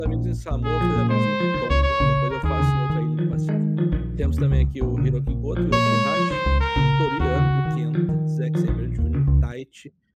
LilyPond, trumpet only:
\new Staff \with { instrumentName = "Trumpet" } { \time 4/4 \key bes \minor \tempo 4 = 101 r4 aes'8. c''4 des''16 des''8. bes'16 | aes'4 r2. | r4. des''4 c''8 bes'4 | ges'4 r2. | }